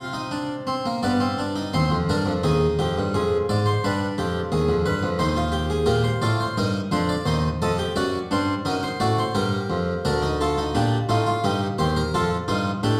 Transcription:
0.00 0.98 C3 medium
0.00 0.13 F4 medium
0.00 0.98 C5 medium
0.13 0.30 D#4 medium
0.31 0.53 D4 medium
0.67 0.84 C4 medium
0.86 1.02 A#3 medium
1.03 1.71 G2 medium
1.03 1.20 B3 medium
1.03 1.71 D5 medium
1.20 1.37 C4 soft
1.38 1.55 D4 medium
1.56 1.73 D#4 medium
1.73 1.91 D#2 medium
1.73 1.95 C4 medium
1.73 1.95 C5 medium
1.90 2.08 F2 medium
2.09 2.26 G2 medium
2.09 2.31 D4 medium
2.09 2.31 A#4 medium
2.26 2.43 F2 medium
2.43 2.65 D#2 medium
2.43 3.78 D#4 medium
2.43 2.65 G#4 medium
2.79 2.96 F2 medium
2.79 3.00 G4 medium
2.98 3.14 G2 medium
3.14 3.36 F2 medium
3.14 3.36 G#4 medium
3.49 3.70 G#2 medium
3.49 3.65 D5 medium
3.66 3.82 C5 medium
3.84 4.05 G2 medium
3.84 5.17 D4 medium
3.84 4.05 B4 medium
4.18 4.39 F2 medium
4.18 4.39 G4 medium
4.52 4.68 D#2 medium
4.52 4.73 G#4 medium
4.69 4.85 F2 medium
4.86 5.02 G2 medium
4.86 5.07 B4 medium
5.03 5.19 F2 medium
5.19 5.86 D#2 medium
5.19 5.36 D#4 medium
5.19 5.86 C5 medium
5.36 5.53 F4 medium
5.52 5.69 G4 medium
5.70 5.87 G#4 medium
5.86 6.08 A#2 medium
5.86 6.08 G4 medium
5.86 6.04 A#4 medium
6.04 6.21 C5 medium
6.22 6.43 A2 medium
6.22 6.44 F4 medium
6.22 6.39 D5 medium
6.40 6.57 C5 medium
6.57 6.79 G2 medium
6.57 6.79 D#4 medium
6.57 6.79 A#4 medium
6.91 7.13 F2 medium
6.91 7.13 D4 medium
6.91 7.08 C5 medium
7.09 7.26 D5 medium
7.26 7.47 D#2 medium
7.26 7.48 D#4 medium
7.26 7.47 C5 medium
7.62 7.83 F2 medium
7.62 7.78 A4 medium
7.62 7.83 D#5 medium
7.78 7.95 G4 medium
7.96 8.18 F#2 medium
7.96 8.18 F#4 medium
7.96 8.17 D5 medium
8.31 8.53 G2 medium
8.31 8.52 D4 medium
8.31 8.53 C5 medium
8.65 8.87 F#2 medium
8.65 8.87 D#4 medium
8.65 8.82 A#4 medium
8.83 9.00 C5 medium
9.00 9.22 A2 medium
9.00 9.22 F#4 medium
9.00 9.17 D5 medium
9.18 9.35 C5 medium
9.35 9.57 G2 medium
9.35 10.03 G4 medium
9.35 10.03 A#4 medium
9.70 9.92 F2 medium
10.05 10.73 D2 medium
10.05 10.22 D4 medium
10.05 10.27 A#4 medium
10.22 10.39 D#4 medium
10.41 10.57 F4 medium
10.41 10.62 A4 medium
10.58 10.75 D#4 medium
10.75 10.96 A#2 medium
10.75 10.96 D4 medium
10.75 10.96 G4 medium
11.09 11.31 A2 medium
11.09 11.26 D#4 medium
11.09 11.25 F4 medium
11.26 11.43 F4 medium
11.44 11.66 G2 medium
11.44 11.66 D#4 medium
11.44 11.65 G4 medium
11.78 12.00 D#2 medium
11.78 12.00 G4 medium
11.78 11.95 C5 medium
11.96 12.13 A#4 medium
12.14 12.35 F2 medium
12.14 12.35 F4 medium
12.14 12.35 A4 medium
12.48 12.70 G2 medium
12.48 12.69 D#4 medium
12.48 12.69 F4 medium
12.83 12.99 A2 medium
12.83 12.99 D4 medium
12.83 12.99 G4 medium

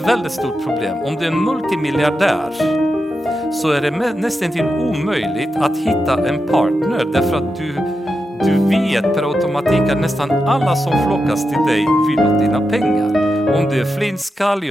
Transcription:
0.04 0.21 F3 soft
0.04 0.33 G#5 medium
0.21 0.38 C4 soft
0.38 0.54 G#4 soft
0.38 0.57 G5 medium
0.54 0.69 D#4 soft
0.69 0.83 A#3 soft
0.69 1.28 F5 medium
0.85 1.01 A#3 soft
1.01 1.17 G#4 soft
1.17 1.32 D4 soft
1.32 1.47 D#3 soft
1.32 1.51 C6 medium
1.47 1.64 A#3 soft
1.64 1.80 G4 soft
1.64 1.95 A#5 medium
1.79 1.95 D#4 soft
1.95 2.11 D3 medium
1.95 2.57 A#4 medium
2.10 2.28 D4 soft
2.28 2.45 F4 soft
2.43 2.61 A#3 soft
2.60 2.77 D#3 soft
2.60 3.26 D#5 medium
2.78 2.95 D#4 soft
2.94 3.11 G4 soft
3.11 3.25 A#3 soft
3.26 3.43 A#3 soft
3.26 3.86 F5 medium
3.43 3.61 D#4 soft
3.59 3.77 A#4 soft
3.77 3.93 F4 soft
3.93 4.09 A#3 soft
4.09 4.27 D4 soft
4.26 4.44 A#4 soft
4.44 4.60 F4 soft
4.59 4.91 D#2 soft
4.59 4.89 D#3 soft
4.59 5.83 D#4 soft
4.59 5.83 G4 soft
4.59 4.98 D#5 medium
4.91 5.21 D#3 soft
5.23 5.54 D#3 soft
5.23 5.55 F5 soft
5.56 5.87 D#3 soft
5.56 5.84 G5 medium
5.87 6.18 F2 soft
5.87 6.17 F3 soft
5.87 6.47 D4 soft
5.87 6.47 G#4 soft
5.87 6.06 F5 medium
6.18 6.49 F3 soft
6.18 6.50 D5 medium
6.49 6.81 D#3 soft
6.49 7.11 D#4 soft
6.49 7.11 G4 soft
6.49 6.82 C5 medium
6.82 7.14 D#3 soft
6.82 7.12 A#4 medium
7.15 7.46 F2 soft
7.15 7.45 F3 soft
7.15 8.38 C4 soft
7.15 8.38 G#4 soft
7.15 7.74 F5 medium
7.47 7.76 F3 soft
7.77 8.07 F3 soft
7.77 8.10 G5 medium
8.07 8.40 F3 soft
8.07 8.40 G#5 medium
8.40 8.72 G2 soft
8.40 8.72 G3 soft
8.40 9.00 E4 soft
8.40 9.00 G4 soft
8.40 8.73 G5 medium
8.73 9.04 G3 soft
8.73 8.92 E5 medium
9.04 9.33 F3 soft
9.04 9.64 F4 soft
9.04 9.64 G#4 soft
9.04 9.33 D5 medium
9.34 9.66 F3 soft
9.34 9.66 C5 medium
9.66 9.98 C2 soft
9.66 9.97 C3 medium
9.66 10.26 D#4 soft
9.66 10.26 G#4 soft
9.66 10.04 D#5 medium
9.99 10.30 C3 soft
10.30 10.61 C#3 medium
10.30 10.89 C#4 soft
10.30 10.90 G#4 soft
10.30 10.49 F5 medium
10.61 10.93 C#3 medium
10.61 10.80 F#5 medium
10.92 11.24 D2 medium
10.92 11.23 D3 medium
10.92 11.52 A#3 soft
10.92 11.52 A#4 soft
10.92 11.56 G#5 medium
11.25 11.55 D3 soft
11.54 11.85 D#3 medium
11.54 12.15 A#3 soft
11.54 12.16 A#4 soft
11.54 11.84 A#5 medium
11.87 12.18 D#3 soft
11.87 12.06 C6 medium
12.18 12.50 G#1 medium
12.18 12.49 G#2 medium
12.18 12.80 C#4 soft
12.18 12.79 G#4 soft
12.18 12.57 F5 medium
12.51 12.81 G#2 soft
12.82 13.14 G#2 medium
12.82 13.45 C4 soft
12.82 13.45 G#4 soft
12.82 13.15 F#5 medium
13.15 13.48 G#2 soft
13.15 13.49 D#5 medium
13.47 13.95 C#3 medium
13.47 14.02 C#4 soft
13.47 14.02 G#4 soft
13.47 14.22 C#5 medium

